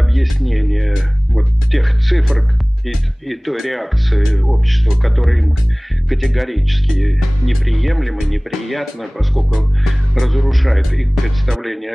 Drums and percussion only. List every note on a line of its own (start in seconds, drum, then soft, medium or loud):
0.30 closed hi-hat medium
0.96 closed hi-hat medium
1.61 closed hi-hat medium
2.27 closed hi-hat medium
2.60 kick loud
2.93 closed hi-hat medium
3.59 closed hi-hat medium
4.25 closed hi-hat medium
4.90 closed hi-hat medium
5.24 kick loud
5.57 closed hi-hat medium
6.23 closed hi-hat medium
6.89 closed hi-hat medium
7.22 snare medium
7.55 closed hi-hat medium
7.88 kick loud
8.20 closed hi-hat medium
8.53 snare medium
8.87 closed hi-hat medium
9.53 closed hi-hat medium
9.86 snare medium
10.19 closed hi-hat medium
10.51 kick medium
10.84 closed hi-hat medium
11.18 snare medium
11.50 closed hi-hat medium